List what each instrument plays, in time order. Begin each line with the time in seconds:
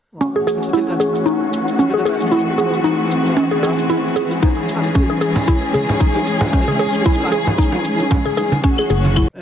0.21 string section E3 A3 C#4 F#4, synth pluck C#4, shaker
0.36 synth pluck G#4
0.47 synth pluck G#4, shaker
0.63 shaker
0.73 synth pluck E4, shaker
1.00 synth pluck G#4, shaker
1.15 shaker
1.26 synth pluck D#4, shaker
1.53 shaker
1.68 shaker
1.79 synth pluck C#4, shaker
1.94 synth pluck G#4
2.05 synth pluck G#4, shaker
2.21 shaker
2.32 string section C4, synth pluck E4, shaker
2.58 synth pluck G#4, shaker
2.73 shaker
2.84 synth pluck D#4, shaker
3.11 shaker
3.26 shaker
3.37 synth pluck C#4, shaker
3.51 synth pluck G#4
3.63 synth pluck G#4, shaker
3.78 shaker
3.90 synth pluck E4, shaker
4.16 synth pluck G#4, shaker
4.31 shaker
4.42 string section G#3 C#4 G#4, synth pluck D#4, kick, shaker
4.69 shaker
4.84 shaker
4.95 synth pluck C#4, kick, shaker
5.10 synth pluck G#4, high bongo
5.21 synth pluck G#4, shaker
5.36 low conga, shaker
5.48 synth pluck E4, kick, shaker
5.74 synth pluck G#4, high conga, shaker
5.89 low conga, shaker
6.00 synth pluck D#4, kick, shaker
6.16 high bongo
6.27 shaker
6.41 low conga, shaker
6.53 synth pluck C#4, kick, shaker
6.68 synth pluck G#4, high conga
6.79 synth pluck G#4, shaker
6.94 shaker
7.06 synth pluck E4, kick, shaker
7.32 synth pluck G#4, shaker
7.47 low conga, shaker
7.58 synth pluck D#4, kick, shaker
7.72 high bongo
7.84 shaker
8.00 high bongo, shaker
8.11 synth pluck C#4, kick, low conga, shaker
8.25 synth pluck G#4, high conga
8.37 synth pluck G#4, high bongo, shaker
8.52 high bongo, high conga, shaker
8.64 string section E3 A3 C#4 F#4, synth pluck C#4, kick, shaker
8.78 synth pluck G#4, claves
8.90 analog synth bass F#1, synth pluck G#4, shaker
9.05 high conga, shaker
9.16 synth pluck E4, kick, claves, shaker